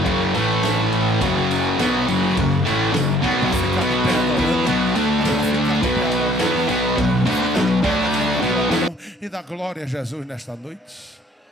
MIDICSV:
0, 0, Header, 1, 5, 480
1, 0, Start_track
1, 0, Tempo, 576369
1, 47, Time_signature, 4, 2, 24, 8
1, 7394, End_track
2, 0, Start_track
2, 0, Title_t, "Transistor combo organ"
2, 0, Program_c, 0, 18
2, 60, Note_on_c, 0, 66, 98
2, 78, Note_on_c, 0, 70, 92
2, 79, Note_on_c, 0, 73, 111
2, 209, Note_off_c, 0, 66, 0
2, 218, Note_off_c, 0, 70, 0
2, 219, Note_off_c, 0, 73, 0
2, 290, Note_on_c, 0, 64, 95
2, 300, Note_on_c, 0, 69, 87
2, 312, Note_on_c, 0, 76, 98
2, 672, Note_off_c, 0, 64, 0
2, 677, Note_off_c, 0, 69, 0
2, 683, Note_off_c, 0, 76, 0
2, 769, Note_on_c, 0, 69, 72
2, 772, Note_on_c, 0, 64, 82
2, 785, Note_on_c, 0, 76, 92
2, 924, Note_off_c, 0, 69, 0
2, 925, Note_off_c, 0, 64, 0
2, 932, Note_off_c, 0, 76, 0
2, 1028, Note_on_c, 0, 70, 79
2, 1029, Note_on_c, 0, 66, 69
2, 1033, Note_on_c, 0, 61, 76
2, 1174, Note_off_c, 0, 66, 0
2, 1174, Note_off_c, 0, 70, 0
2, 1176, Note_off_c, 0, 61, 0
2, 1255, Note_on_c, 0, 61, 105
2, 1266, Note_on_c, 0, 66, 100
2, 1273, Note_on_c, 0, 70, 124
2, 1407, Note_off_c, 0, 61, 0
2, 1413, Note_off_c, 0, 66, 0
2, 1416, Note_off_c, 0, 70, 0
2, 1510, Note_on_c, 0, 61, 98
2, 1516, Note_on_c, 0, 66, 93
2, 1517, Note_on_c, 0, 70, 107
2, 1655, Note_off_c, 0, 61, 0
2, 1658, Note_off_c, 0, 66, 0
2, 1658, Note_off_c, 0, 70, 0
2, 1756, Note_on_c, 0, 66, 70
2, 1758, Note_on_c, 0, 61, 77
2, 1771, Note_on_c, 0, 70, 88
2, 1897, Note_off_c, 0, 66, 0
2, 1898, Note_off_c, 0, 61, 0
2, 1905, Note_off_c, 0, 70, 0
2, 1983, Note_on_c, 0, 61, 99
2, 2001, Note_on_c, 0, 70, 113
2, 2002, Note_on_c, 0, 66, 93
2, 2131, Note_off_c, 0, 61, 0
2, 2140, Note_off_c, 0, 70, 0
2, 2141, Note_off_c, 0, 66, 0
2, 2239, Note_on_c, 0, 61, 88
2, 2252, Note_on_c, 0, 66, 79
2, 2253, Note_on_c, 0, 73, 101
2, 2379, Note_off_c, 0, 61, 0
2, 2386, Note_off_c, 0, 66, 0
2, 2386, Note_off_c, 0, 73, 0
2, 2470, Note_on_c, 0, 61, 79
2, 2470, Note_on_c, 0, 66, 78
2, 2481, Note_on_c, 0, 70, 94
2, 2615, Note_off_c, 0, 61, 0
2, 2615, Note_off_c, 0, 66, 0
2, 2620, Note_off_c, 0, 70, 0
2, 2709, Note_on_c, 0, 66, 84
2, 2711, Note_on_c, 0, 61, 87
2, 2724, Note_on_c, 0, 70, 97
2, 2854, Note_off_c, 0, 66, 0
2, 2855, Note_off_c, 0, 61, 0
2, 2862, Note_off_c, 0, 70, 0
2, 2956, Note_on_c, 0, 61, 73
2, 2962, Note_on_c, 0, 66, 75
2, 2975, Note_on_c, 0, 70, 81
2, 3098, Note_off_c, 0, 61, 0
2, 3101, Note_off_c, 0, 66, 0
2, 3107, Note_off_c, 0, 70, 0
2, 3181, Note_on_c, 0, 59, 90
2, 3193, Note_on_c, 0, 66, 79
2, 3201, Note_on_c, 0, 71, 100
2, 3559, Note_off_c, 0, 59, 0
2, 3565, Note_off_c, 0, 66, 0
2, 3569, Note_off_c, 0, 71, 0
2, 3661, Note_on_c, 0, 61, 88
2, 3663, Note_on_c, 0, 66, 82
2, 3671, Note_on_c, 0, 70, 92
2, 3846, Note_off_c, 0, 61, 0
2, 3848, Note_off_c, 0, 66, 0
2, 3851, Note_off_c, 0, 70, 0
2, 3899, Note_on_c, 0, 66, 90
2, 3903, Note_on_c, 0, 59, 98
2, 3906, Note_on_c, 0, 71, 108
2, 4049, Note_off_c, 0, 66, 0
2, 4051, Note_off_c, 0, 59, 0
2, 4053, Note_off_c, 0, 71, 0
2, 4133, Note_on_c, 0, 57, 94
2, 4138, Note_on_c, 0, 62, 84
2, 4151, Note_on_c, 0, 69, 110
2, 4515, Note_off_c, 0, 57, 0
2, 4517, Note_off_c, 0, 62, 0
2, 4524, Note_off_c, 0, 69, 0
2, 4630, Note_on_c, 0, 57, 85
2, 4637, Note_on_c, 0, 62, 76
2, 4646, Note_on_c, 0, 69, 101
2, 4775, Note_off_c, 0, 57, 0
2, 4778, Note_off_c, 0, 62, 0
2, 4783, Note_off_c, 0, 69, 0
2, 4859, Note_on_c, 0, 59, 75
2, 4869, Note_on_c, 0, 66, 65
2, 4873, Note_on_c, 0, 71, 84
2, 5010, Note_off_c, 0, 59, 0
2, 5014, Note_off_c, 0, 66, 0
2, 5016, Note_off_c, 0, 71, 0
2, 5103, Note_on_c, 0, 66, 96
2, 5116, Note_on_c, 0, 59, 114
2, 5120, Note_on_c, 0, 71, 123
2, 5251, Note_off_c, 0, 66, 0
2, 5258, Note_off_c, 0, 59, 0
2, 5260, Note_off_c, 0, 71, 0
2, 5353, Note_on_c, 0, 66, 91
2, 5354, Note_on_c, 0, 59, 106
2, 5357, Note_on_c, 0, 71, 114
2, 5496, Note_off_c, 0, 59, 0
2, 5496, Note_off_c, 0, 66, 0
2, 5498, Note_off_c, 0, 71, 0
2, 5578, Note_on_c, 0, 59, 77
2, 5593, Note_on_c, 0, 66, 78
2, 5598, Note_on_c, 0, 71, 88
2, 5728, Note_off_c, 0, 59, 0
2, 5736, Note_off_c, 0, 66, 0
2, 5739, Note_off_c, 0, 71, 0
2, 5833, Note_on_c, 0, 59, 94
2, 5839, Note_on_c, 0, 66, 87
2, 5847, Note_on_c, 0, 71, 115
2, 5976, Note_off_c, 0, 59, 0
2, 5979, Note_off_c, 0, 66, 0
2, 5983, Note_off_c, 0, 71, 0
2, 6067, Note_on_c, 0, 59, 90
2, 6074, Note_on_c, 0, 66, 82
2, 6085, Note_on_c, 0, 71, 98
2, 6213, Note_off_c, 0, 59, 0
2, 6216, Note_off_c, 0, 66, 0
2, 6222, Note_off_c, 0, 71, 0
2, 6290, Note_on_c, 0, 59, 83
2, 6297, Note_on_c, 0, 66, 72
2, 6316, Note_on_c, 0, 71, 85
2, 6444, Note_off_c, 0, 59, 0
2, 6447, Note_off_c, 0, 66, 0
2, 6457, Note_off_c, 0, 71, 0
2, 6522, Note_on_c, 0, 62, 89
2, 6527, Note_on_c, 0, 74, 93
2, 6530, Note_on_c, 0, 69, 78
2, 6907, Note_off_c, 0, 62, 0
2, 6910, Note_off_c, 0, 74, 0
2, 6911, Note_off_c, 0, 69, 0
2, 6995, Note_on_c, 0, 66, 87
2, 7008, Note_on_c, 0, 71, 82
2, 7012, Note_on_c, 0, 78, 88
2, 7383, Note_off_c, 0, 66, 0
2, 7389, Note_off_c, 0, 71, 0
2, 7392, Note_off_c, 0, 78, 0
2, 7394, End_track
3, 0, Start_track
3, 0, Title_t, "Distorted electric guitar"
3, 0, Program_c, 1, 30
3, 31, Note_on_c, 1, 42, 87
3, 36, Note_on_c, 1, 49, 89
3, 42, Note_on_c, 1, 54, 94
3, 272, Note_off_c, 1, 42, 0
3, 274, Note_off_c, 1, 49, 0
3, 277, Note_off_c, 1, 54, 0
3, 283, Note_on_c, 1, 45, 75
3, 294, Note_on_c, 1, 52, 78
3, 297, Note_on_c, 1, 57, 88
3, 998, Note_off_c, 1, 45, 0
3, 999, Note_on_c, 1, 42, 84
3, 1003, Note_off_c, 1, 52, 0
3, 1004, Note_on_c, 1, 49, 88
3, 1005, Note_off_c, 1, 57, 0
3, 1015, Note_on_c, 1, 54, 104
3, 1476, Note_off_c, 1, 42, 0
3, 1478, Note_off_c, 1, 49, 0
3, 1478, Note_off_c, 1, 54, 0
3, 1483, Note_on_c, 1, 47, 95
3, 1488, Note_on_c, 1, 54, 91
3, 1496, Note_on_c, 1, 59, 96
3, 1718, Note_off_c, 1, 47, 0
3, 1720, Note_off_c, 1, 54, 0
3, 1721, Note_on_c, 1, 42, 76
3, 1724, Note_off_c, 1, 59, 0
3, 1725, Note_on_c, 1, 49, 86
3, 1730, Note_on_c, 1, 54, 94
3, 1950, Note_off_c, 1, 42, 0
3, 1959, Note_off_c, 1, 49, 0
3, 1960, Note_on_c, 1, 42, 63
3, 1961, Note_off_c, 1, 54, 0
3, 1968, Note_on_c, 1, 49, 69
3, 2156, Note_off_c, 1, 42, 0
3, 2160, Note_off_c, 1, 49, 0
3, 2203, Note_on_c, 1, 45, 87
3, 2210, Note_on_c, 1, 52, 87
3, 2216, Note_on_c, 1, 57, 89
3, 2429, Note_on_c, 1, 42, 62
3, 2432, Note_off_c, 1, 45, 0
3, 2436, Note_on_c, 1, 49, 67
3, 2441, Note_off_c, 1, 52, 0
3, 2445, Note_off_c, 1, 57, 0
3, 2630, Note_off_c, 1, 42, 0
3, 2634, Note_off_c, 1, 49, 0
3, 2680, Note_on_c, 1, 47, 93
3, 2690, Note_on_c, 1, 54, 92
3, 2693, Note_on_c, 1, 59, 104
3, 2917, Note_off_c, 1, 47, 0
3, 2922, Note_off_c, 1, 54, 0
3, 2923, Note_off_c, 1, 59, 0
3, 2928, Note_on_c, 1, 42, 96
3, 2937, Note_on_c, 1, 49, 99
3, 2939, Note_on_c, 1, 54, 113
3, 3161, Note_off_c, 1, 42, 0
3, 3162, Note_off_c, 1, 49, 0
3, 3165, Note_on_c, 1, 47, 87
3, 3166, Note_off_c, 1, 54, 0
3, 3176, Note_on_c, 1, 54, 95
3, 3182, Note_on_c, 1, 59, 99
3, 3637, Note_off_c, 1, 47, 0
3, 3640, Note_on_c, 1, 52, 94
3, 3643, Note_off_c, 1, 59, 0
3, 3645, Note_off_c, 1, 54, 0
3, 3653, Note_on_c, 1, 59, 100
3, 3657, Note_on_c, 1, 64, 108
3, 3877, Note_off_c, 1, 52, 0
3, 3883, Note_off_c, 1, 59, 0
3, 3885, Note_off_c, 1, 64, 0
3, 3888, Note_on_c, 1, 47, 85
3, 3891, Note_on_c, 1, 54, 100
3, 3899, Note_on_c, 1, 59, 102
3, 4121, Note_off_c, 1, 47, 0
3, 4122, Note_off_c, 1, 54, 0
3, 4126, Note_off_c, 1, 59, 0
3, 4127, Note_on_c, 1, 50, 94
3, 4132, Note_on_c, 1, 57, 96
3, 4141, Note_on_c, 1, 62, 96
3, 4840, Note_off_c, 1, 50, 0
3, 4843, Note_off_c, 1, 57, 0
3, 4847, Note_off_c, 1, 62, 0
3, 4851, Note_on_c, 1, 47, 88
3, 4856, Note_on_c, 1, 54, 98
3, 4865, Note_on_c, 1, 59, 101
3, 5322, Note_off_c, 1, 47, 0
3, 5324, Note_off_c, 1, 59, 0
3, 5325, Note_off_c, 1, 54, 0
3, 5326, Note_on_c, 1, 52, 89
3, 5334, Note_on_c, 1, 59, 91
3, 5340, Note_on_c, 1, 64, 100
3, 5559, Note_off_c, 1, 52, 0
3, 5563, Note_off_c, 1, 59, 0
3, 5566, Note_off_c, 1, 64, 0
3, 5568, Note_on_c, 1, 47, 88
3, 5572, Note_on_c, 1, 54, 96
3, 5582, Note_on_c, 1, 59, 108
3, 5795, Note_off_c, 1, 47, 0
3, 5802, Note_off_c, 1, 54, 0
3, 5805, Note_on_c, 1, 47, 66
3, 5807, Note_off_c, 1, 59, 0
3, 5813, Note_on_c, 1, 54, 69
3, 5998, Note_off_c, 1, 47, 0
3, 6002, Note_off_c, 1, 54, 0
3, 6042, Note_on_c, 1, 50, 88
3, 6051, Note_on_c, 1, 57, 83
3, 6056, Note_on_c, 1, 62, 93
3, 6277, Note_off_c, 1, 50, 0
3, 6281, Note_off_c, 1, 57, 0
3, 6284, Note_off_c, 1, 62, 0
3, 6294, Note_on_c, 1, 47, 62
3, 6294, Note_on_c, 1, 54, 71
3, 6482, Note_off_c, 1, 47, 0
3, 6482, Note_off_c, 1, 54, 0
3, 6517, Note_on_c, 1, 50, 84
3, 6523, Note_on_c, 1, 57, 96
3, 6530, Note_on_c, 1, 62, 104
3, 6993, Note_off_c, 1, 50, 0
3, 6996, Note_off_c, 1, 57, 0
3, 6997, Note_on_c, 1, 47, 84
3, 7000, Note_off_c, 1, 62, 0
3, 7006, Note_on_c, 1, 54, 86
3, 7014, Note_on_c, 1, 59, 103
3, 7230, Note_off_c, 1, 59, 0
3, 7231, Note_off_c, 1, 47, 0
3, 7234, Note_on_c, 1, 52, 87
3, 7237, Note_off_c, 1, 54, 0
3, 7240, Note_on_c, 1, 59, 89
3, 7247, Note_on_c, 1, 64, 93
3, 7394, Note_off_c, 1, 52, 0
3, 7394, Note_off_c, 1, 59, 0
3, 7394, Note_off_c, 1, 64, 0
3, 7394, End_track
4, 0, Start_track
4, 0, Title_t, "Fingered electric bass"
4, 0, Program_c, 2, 33
4, 49, Note_on_c, 2, 30, 88
4, 271, Note_off_c, 2, 30, 0
4, 287, Note_on_c, 2, 33, 86
4, 974, Note_off_c, 2, 33, 0
4, 1006, Note_on_c, 2, 30, 92
4, 1453, Note_off_c, 2, 30, 0
4, 1492, Note_on_c, 2, 35, 94
4, 1713, Note_off_c, 2, 35, 0
4, 1734, Note_on_c, 2, 30, 84
4, 1954, Note_off_c, 2, 30, 0
4, 1977, Note_on_c, 2, 30, 75
4, 2196, Note_off_c, 2, 30, 0
4, 2218, Note_on_c, 2, 33, 88
4, 2437, Note_off_c, 2, 33, 0
4, 2459, Note_on_c, 2, 30, 84
4, 2677, Note_off_c, 2, 30, 0
4, 2699, Note_on_c, 2, 35, 91
4, 2917, Note_off_c, 2, 35, 0
4, 2938, Note_on_c, 2, 30, 99
4, 3156, Note_off_c, 2, 30, 0
4, 3173, Note_on_c, 2, 35, 96
4, 3617, Note_off_c, 2, 35, 0
4, 3653, Note_on_c, 2, 40, 85
4, 3874, Note_off_c, 2, 40, 0
4, 3889, Note_on_c, 2, 35, 96
4, 4112, Note_off_c, 2, 35, 0
4, 4125, Note_on_c, 2, 38, 85
4, 4813, Note_off_c, 2, 38, 0
4, 4853, Note_on_c, 2, 35, 98
4, 5297, Note_off_c, 2, 35, 0
4, 5334, Note_on_c, 2, 40, 93
4, 5554, Note_off_c, 2, 40, 0
4, 5564, Note_on_c, 2, 35, 88
4, 5788, Note_off_c, 2, 35, 0
4, 5807, Note_on_c, 2, 35, 75
4, 6030, Note_off_c, 2, 35, 0
4, 6037, Note_on_c, 2, 38, 79
4, 6264, Note_off_c, 2, 38, 0
4, 6285, Note_on_c, 2, 35, 73
4, 6508, Note_off_c, 2, 35, 0
4, 6530, Note_on_c, 2, 38, 93
4, 6973, Note_off_c, 2, 38, 0
4, 7009, Note_on_c, 2, 35, 93
4, 7230, Note_off_c, 2, 35, 0
4, 7242, Note_on_c, 2, 40, 95
4, 7394, Note_off_c, 2, 40, 0
4, 7394, End_track
5, 0, Start_track
5, 0, Title_t, "Drums"
5, 47, Note_on_c, 9, 51, 88
5, 50, Note_on_c, 9, 36, 117
5, 131, Note_off_c, 9, 51, 0
5, 133, Note_off_c, 9, 36, 0
5, 179, Note_on_c, 9, 54, 29
5, 262, Note_off_c, 9, 54, 0
5, 287, Note_on_c, 9, 51, 68
5, 294, Note_on_c, 9, 54, 71
5, 371, Note_off_c, 9, 51, 0
5, 377, Note_off_c, 9, 54, 0
5, 424, Note_on_c, 9, 54, 28
5, 508, Note_off_c, 9, 54, 0
5, 525, Note_on_c, 9, 51, 84
5, 528, Note_on_c, 9, 38, 100
5, 541, Note_on_c, 9, 54, 99
5, 609, Note_off_c, 9, 51, 0
5, 611, Note_off_c, 9, 38, 0
5, 624, Note_off_c, 9, 54, 0
5, 665, Note_on_c, 9, 54, 28
5, 748, Note_off_c, 9, 54, 0
5, 771, Note_on_c, 9, 51, 68
5, 781, Note_on_c, 9, 54, 27
5, 854, Note_off_c, 9, 51, 0
5, 864, Note_off_c, 9, 54, 0
5, 900, Note_on_c, 9, 54, 27
5, 984, Note_off_c, 9, 54, 0
5, 1009, Note_on_c, 9, 36, 106
5, 1009, Note_on_c, 9, 54, 72
5, 1011, Note_on_c, 9, 51, 96
5, 1092, Note_off_c, 9, 36, 0
5, 1092, Note_off_c, 9, 54, 0
5, 1094, Note_off_c, 9, 51, 0
5, 1137, Note_on_c, 9, 54, 29
5, 1220, Note_off_c, 9, 54, 0
5, 1255, Note_on_c, 9, 54, 77
5, 1258, Note_on_c, 9, 51, 72
5, 1338, Note_off_c, 9, 54, 0
5, 1341, Note_off_c, 9, 51, 0
5, 1493, Note_on_c, 9, 51, 91
5, 1495, Note_on_c, 9, 38, 102
5, 1496, Note_on_c, 9, 54, 87
5, 1576, Note_off_c, 9, 51, 0
5, 1579, Note_off_c, 9, 38, 0
5, 1579, Note_off_c, 9, 54, 0
5, 1734, Note_on_c, 9, 51, 72
5, 1739, Note_on_c, 9, 54, 66
5, 1818, Note_off_c, 9, 51, 0
5, 1823, Note_off_c, 9, 54, 0
5, 1860, Note_on_c, 9, 54, 29
5, 1943, Note_off_c, 9, 54, 0
5, 1973, Note_on_c, 9, 36, 118
5, 1974, Note_on_c, 9, 51, 108
5, 2056, Note_off_c, 9, 36, 0
5, 2058, Note_off_c, 9, 51, 0
5, 2100, Note_on_c, 9, 54, 28
5, 2183, Note_off_c, 9, 54, 0
5, 2220, Note_on_c, 9, 51, 77
5, 2230, Note_on_c, 9, 54, 77
5, 2304, Note_off_c, 9, 51, 0
5, 2314, Note_off_c, 9, 54, 0
5, 2352, Note_on_c, 9, 54, 29
5, 2435, Note_off_c, 9, 54, 0
5, 2448, Note_on_c, 9, 51, 99
5, 2451, Note_on_c, 9, 38, 108
5, 2470, Note_on_c, 9, 54, 95
5, 2532, Note_off_c, 9, 51, 0
5, 2534, Note_off_c, 9, 38, 0
5, 2553, Note_off_c, 9, 54, 0
5, 2591, Note_on_c, 9, 54, 28
5, 2674, Note_off_c, 9, 54, 0
5, 2696, Note_on_c, 9, 36, 76
5, 2697, Note_on_c, 9, 51, 79
5, 2698, Note_on_c, 9, 54, 28
5, 2779, Note_off_c, 9, 36, 0
5, 2781, Note_off_c, 9, 51, 0
5, 2781, Note_off_c, 9, 54, 0
5, 2830, Note_on_c, 9, 54, 29
5, 2913, Note_off_c, 9, 54, 0
5, 2934, Note_on_c, 9, 51, 99
5, 2936, Note_on_c, 9, 36, 120
5, 2936, Note_on_c, 9, 54, 72
5, 3018, Note_off_c, 9, 51, 0
5, 3019, Note_off_c, 9, 36, 0
5, 3019, Note_off_c, 9, 54, 0
5, 3058, Note_on_c, 9, 54, 28
5, 3141, Note_off_c, 9, 54, 0
5, 3171, Note_on_c, 9, 54, 73
5, 3175, Note_on_c, 9, 51, 72
5, 3254, Note_off_c, 9, 54, 0
5, 3259, Note_off_c, 9, 51, 0
5, 3286, Note_on_c, 9, 54, 27
5, 3369, Note_off_c, 9, 54, 0
5, 3399, Note_on_c, 9, 54, 90
5, 3411, Note_on_c, 9, 51, 86
5, 3413, Note_on_c, 9, 38, 104
5, 3482, Note_off_c, 9, 54, 0
5, 3494, Note_off_c, 9, 51, 0
5, 3497, Note_off_c, 9, 38, 0
5, 3638, Note_on_c, 9, 54, 69
5, 3651, Note_on_c, 9, 51, 62
5, 3653, Note_on_c, 9, 36, 100
5, 3721, Note_off_c, 9, 54, 0
5, 3734, Note_off_c, 9, 51, 0
5, 3736, Note_off_c, 9, 36, 0
5, 3773, Note_on_c, 9, 54, 30
5, 3856, Note_off_c, 9, 54, 0
5, 3885, Note_on_c, 9, 51, 102
5, 3968, Note_off_c, 9, 51, 0
5, 4008, Note_on_c, 9, 54, 27
5, 4091, Note_off_c, 9, 54, 0
5, 4126, Note_on_c, 9, 54, 76
5, 4128, Note_on_c, 9, 51, 69
5, 4209, Note_off_c, 9, 54, 0
5, 4211, Note_off_c, 9, 51, 0
5, 4265, Note_on_c, 9, 54, 28
5, 4348, Note_off_c, 9, 54, 0
5, 4372, Note_on_c, 9, 54, 94
5, 4375, Note_on_c, 9, 51, 88
5, 4377, Note_on_c, 9, 38, 100
5, 4455, Note_off_c, 9, 54, 0
5, 4458, Note_off_c, 9, 51, 0
5, 4461, Note_off_c, 9, 38, 0
5, 4617, Note_on_c, 9, 51, 68
5, 4618, Note_on_c, 9, 54, 27
5, 4700, Note_off_c, 9, 51, 0
5, 4701, Note_off_c, 9, 54, 0
5, 4731, Note_on_c, 9, 54, 27
5, 4814, Note_off_c, 9, 54, 0
5, 4854, Note_on_c, 9, 54, 70
5, 4855, Note_on_c, 9, 36, 114
5, 4855, Note_on_c, 9, 51, 84
5, 4937, Note_off_c, 9, 54, 0
5, 4938, Note_off_c, 9, 36, 0
5, 4939, Note_off_c, 9, 51, 0
5, 4978, Note_on_c, 9, 54, 29
5, 5061, Note_off_c, 9, 54, 0
5, 5091, Note_on_c, 9, 54, 72
5, 5092, Note_on_c, 9, 51, 73
5, 5175, Note_off_c, 9, 54, 0
5, 5176, Note_off_c, 9, 51, 0
5, 5214, Note_on_c, 9, 54, 25
5, 5297, Note_off_c, 9, 54, 0
5, 5324, Note_on_c, 9, 54, 86
5, 5326, Note_on_c, 9, 51, 95
5, 5329, Note_on_c, 9, 38, 107
5, 5407, Note_off_c, 9, 54, 0
5, 5410, Note_off_c, 9, 51, 0
5, 5412, Note_off_c, 9, 38, 0
5, 5567, Note_on_c, 9, 51, 73
5, 5569, Note_on_c, 9, 54, 70
5, 5650, Note_off_c, 9, 51, 0
5, 5652, Note_off_c, 9, 54, 0
5, 5691, Note_on_c, 9, 54, 29
5, 5774, Note_off_c, 9, 54, 0
5, 5812, Note_on_c, 9, 36, 119
5, 5814, Note_on_c, 9, 51, 102
5, 5818, Note_on_c, 9, 54, 27
5, 5895, Note_off_c, 9, 36, 0
5, 5897, Note_off_c, 9, 51, 0
5, 5902, Note_off_c, 9, 54, 0
5, 5932, Note_on_c, 9, 54, 27
5, 6015, Note_off_c, 9, 54, 0
5, 6050, Note_on_c, 9, 51, 73
5, 6053, Note_on_c, 9, 54, 67
5, 6133, Note_off_c, 9, 51, 0
5, 6136, Note_off_c, 9, 54, 0
5, 6173, Note_on_c, 9, 54, 25
5, 6256, Note_off_c, 9, 54, 0
5, 6289, Note_on_c, 9, 54, 84
5, 6299, Note_on_c, 9, 51, 95
5, 6302, Note_on_c, 9, 38, 105
5, 6372, Note_off_c, 9, 54, 0
5, 6382, Note_off_c, 9, 51, 0
5, 6385, Note_off_c, 9, 38, 0
5, 6418, Note_on_c, 9, 54, 27
5, 6501, Note_off_c, 9, 54, 0
5, 6527, Note_on_c, 9, 51, 68
5, 6532, Note_on_c, 9, 36, 107
5, 6541, Note_on_c, 9, 54, 27
5, 6611, Note_off_c, 9, 51, 0
5, 6615, Note_off_c, 9, 36, 0
5, 6625, Note_off_c, 9, 54, 0
5, 6666, Note_on_c, 9, 54, 26
5, 6749, Note_off_c, 9, 54, 0
5, 6777, Note_on_c, 9, 51, 96
5, 6786, Note_on_c, 9, 54, 68
5, 6860, Note_off_c, 9, 51, 0
5, 6869, Note_off_c, 9, 54, 0
5, 7015, Note_on_c, 9, 51, 74
5, 7027, Note_on_c, 9, 54, 66
5, 7099, Note_off_c, 9, 51, 0
5, 7110, Note_off_c, 9, 54, 0
5, 7148, Note_on_c, 9, 54, 25
5, 7231, Note_off_c, 9, 54, 0
5, 7256, Note_on_c, 9, 51, 94
5, 7259, Note_on_c, 9, 38, 107
5, 7262, Note_on_c, 9, 54, 83
5, 7340, Note_off_c, 9, 51, 0
5, 7342, Note_off_c, 9, 38, 0
5, 7345, Note_off_c, 9, 54, 0
5, 7394, End_track
0, 0, End_of_file